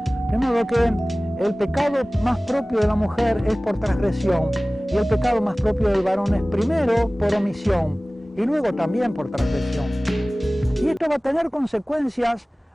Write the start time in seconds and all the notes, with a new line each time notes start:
Already playing: F#3 B3 C#4 D#4 A#4 F#5
0.06 C#2, kick, closed hi-hat
0.29 kick
0.42 cross-stick, closed hi-hat
0.74 E2 F#3 B3 F#4, kick, closed hi-hat
0.79 E4 G#4
0.99 E5
1.10 closed hi-hat
1.45 closed hi-hat
1.68 D#2
1.77 cross-stick, closed hi-hat
2.03 muted fingered electric bass stroke
2.12 F#2 D#5, kick, open hi-hat
2.37 E5
2.48 F#5, closed hi-hat
2.72 muted fingered electric bass stroke
2.82 E2, kick, closed hi-hat
2.86 G#5
3.18 C2 G3 C4 D4 E4 B4 G5, cross-stick, closed hi-hat
3.39 C2, kick
3.50 closed hi-hat
3.54 A5
3.75 A1
3.86 B1 F#3 B3 C#4, kick, closed hi-hat
3.90 D#4 B4
4.21 C#5, closed hi-hat
4.53 cross-stick, closed hi-hat
4.88 C#2 D#5, open hi-hat
5.11 B2, kick
5.24 B4, closed hi-hat
5.57 C#2, kick, closed hi-hat
5.81 kick
5.95 cross-stick, closed hi-hat
6.26 E2 F#3 B3, kick, closed hi-hat
6.30 D#4 E4 F#4
6.39 G#4
6.61 closed hi-hat
6.97 kick, closed hi-hat
7.20 D#2
7.29 cross-stick, closed hi-hat
7.55 muted fingered electric bass stroke
7.65 F#2, kick, closed hi-hat
8.71 G3 C4 D4 E4 A4
8.80 B4
9.38 B1 F#3 B3 C#4 D#5, kick, closed hi-hat, crash, shaker
9.43 A#4
9.61 shaker
9.72 closed hi-hat, shaker
9.92 shaker
10.05 G#4, finger snap, snare, closed hi-hat, shaker
10.29 shaker
10.37 A#4, open hi-hat
10.43 C#2 G#4, shaker
10.63 B2, kick, shaker
10.71 G#4
10.76 F#4, closed hi-hat, shaker